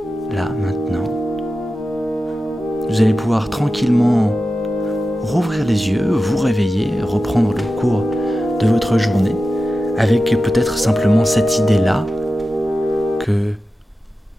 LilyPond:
<<
  \new Staff \with { instrumentName = "French horn" } { \time 4/4 \key ees \major \tempo 4 = 72 g'4 f'4 ees'4 g'4 | aes'4 c''4. r8 bes'4 | aes'4 g'4 f'4 aes'4 | bes'4 ees''4. r8 g'4 | }
  \new Staff \with { instrumentName = "French horn" } { \time 4/4 \key ees \major ees'2 ees'4 ees'4 | ees'4 ees'2~ ees'8 r8 | ees'2. ees'4 | g'4 g'2 g'4 | }
  \new Staff \with { instrumentName = "French horn" } { \time 4/4 \key ees \major bes2 bes4 bes4 | aes4 aes2 aes8 r8 | ces'2. ces'4 | bes4 bes2 bes4 | }
  \new Staff \with { instrumentName = "French horn" } { \clef bass \time 4/4 \key ees \major ees1 | ees2.~ ees8 r8 | ees1 | ees1 | }
>>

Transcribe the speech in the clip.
là, maintenant, vous allez pouvoir tranquillement rouvrir les yeux, vous réveiller, reprendre le cours de votre journée, avec peut-être simplement cette idée-là que